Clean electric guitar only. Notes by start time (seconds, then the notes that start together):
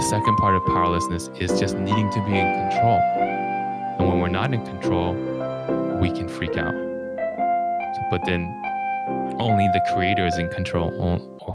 Already playing: A#5
0.25 C6
1.92 B5
2.33 G5
2.76 F5
3.18 G5
6.47 A#4
6.54 C5
7.18 E5
7.32 E5
7.38 F5
7.80 G5
8.22 G#5
8.64 G5
9.49 F5
10.32 C5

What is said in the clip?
second part of powerlessness is just needing to be in control. And when we're not in control, we can freak out. So, but then only the creator is in control, or, or